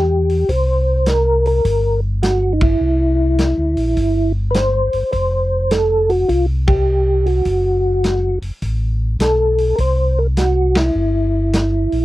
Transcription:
Already playing: tonewheel organ E2 G4
0.29 open hi-hat
0.49 tonewheel organ C2 C5, kick, open hi-hat
1.06 tonewheel organ A#4, snare, closed hi-hat
1.46 tonewheel organ A#4, open hi-hat
1.65 tonewheel organ G1, kick, open hi-hat
2.23 tonewheel organ F#4, snare, closed hi-hat
2.53 tonewheel organ D#4
2.61 tonewheel organ E4, kick, ride
2.81 tonewheel organ C2
3.38 snare, closed hi-hat
3.58 tonewheel organ D2
3.77 tonewheel organ A#1, open hi-hat
3.97 tonewheel organ G1, kick, open hi-hat
4.51 tonewheel organ B4, snare, closed hi-hat
4.55 tonewheel organ C5
4.93 tonewheel organ G1, open hi-hat
5.12 tonewheel organ F1 C5, kick, open hi-hat
5.71 tonewheel organ A4, snare, closed hi-hat
6.09 tonewheel organ F#4, open hi-hat
6.28 tonewheel organ C2 F4, kick, open hi-hat
6.67 tonewheel organ G4, kick, ride
7.26 tonewheel organ F#4, open hi-hat
7.45 tonewheel organ F#1, kick, open hi-hat
8.04 snare, closed hi-hat
8.42 tonewheel organ F#1, open hi-hat
8.62 tonewheel organ A1, kick, open hi-hat
9.19 tonewheel organ B1 A4, snare, closed hi-hat
9.58 open hi-hat
9.76 tonewheel organ C2 A#4, kick, open hi-hat
9.80 tonewheel organ C5
10.19 tonewheel organ A#4
10.37 tonewheel organ F#4, snare, closed hi-hat
10.75 tonewheel organ E4, snare, ride
10.95 tonewheel organ G1
11.53 snare, closed hi-hat
11.92 tonewheel organ A#1, open hi-hat

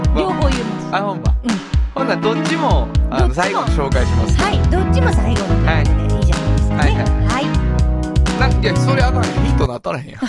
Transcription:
Already playing: synth keys D#3 F#3 B3 D#4
0.05 kick
0.29 synth keys D#3 F#3 B3 D#4
0.42 synth keys D#3 F#3 D#4, kick
0.53 snare, clap
1.26 kick
1.50 snare, clap
1.74 kick
1.98 synth keys E3 A3 C#4 E4
2.22 synth keys E3 A3 C#4 E4
2.35 synth keys E3 A3 C#4 D#4
2.46 snare, clap
2.71 kick
2.95 kick
3.19 kick
3.44 snare, clap
3.67 synth keys E3 A3 C#4 E4, kick
3.91 fingered electric bass E1, synth keys F#3 G#3 B3 E4, analog synth pad E4 G#4 B4 F#5, kick, crash
4.29 fingered electric bass F#1, kick
4.40 synth keys F#3 G#3 B3 E4, snare, clap
4.53 fingered electric bass E1
4.64 fingered electric bass E2, kick
4.77 synth keys F#3 G#3 B3 E4
4.88 fingered electric bass E2
5.01 synth keys F#3 G#3 B3 E4
5.13 kick
5.26 fingered electric bass E1
5.37 snare, clap
5.50 fingered electric bass G#1, synth keys F#3 G#3 B3 E4
5.61 fingered electric bass A#1
5.74 fingered electric bass A1
5.85 fingered electric bass G#1, synth keys D#3 G#3 C4 D#4, analog synth pad D#4 C5 G#5, kick, closed hi-hat
6.10 closed hi-hat
6.22 fingered electric bass C2, kick, closed hi-hat
6.33 synth keys D#3 G#3 C4 D#4, snare, clap, closed hi-hat
6.46 fingered electric bass G#1
6.58 fingered electric bass G#2, kick, closed hi-hat
6.70 synth keys D#3 G#3 C4 D#4
6.82 fingered electric bass G#2, kick, closed hi-hat
6.95 synth keys D#3 G#3 C4 D#4
7.06 kick, closed hi-hat
7.19 fingered electric bass G#1
7.30 snare, clap, closed hi-hat
7.43 synth keys D#3 G#3 C4 D#4
7.54 fingered electric bass B1, synth keys D#3 F#3 B3 D#4, analog synth pad F#4 B4 F#5, kick, closed hi-hat
7.79 kick, closed hi-hat
8.03 closed hi-hat
8.16 fingered electric bass C#2, kick, closed hi-hat
8.27 synth keys D#3 F#3 B3 D#4, snare, clap, closed hi-hat
8.40 fingered electric bass B1
8.51 fingered electric bass B2, kick, closed hi-hat
8.64 synth keys D#3 F#3 B3 C#4
8.76 fingered electric bass B2, closed hi-hat
8.88 synth keys D#3 F#3 B3 D#4
9.00 kick, closed hi-hat
9.13 fingered electric bass F#2
9.24 snare, clap, closed hi-hat
9.36 fingered electric bass B1, synth keys D#3 F#3 B3 C#4
9.48 fingered electric bass B1, closed hi-hat
9.61 fingered electric bass A#1

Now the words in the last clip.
まあ両方言えます。あ、ほんま。うん。ほんならどっちも、あの、最後に紹介しますわは。い。どっちも最後にということでいいじゃないですかね。はいはいはいはい。なんいや、それあかんやん。ヒントなったらへんやん。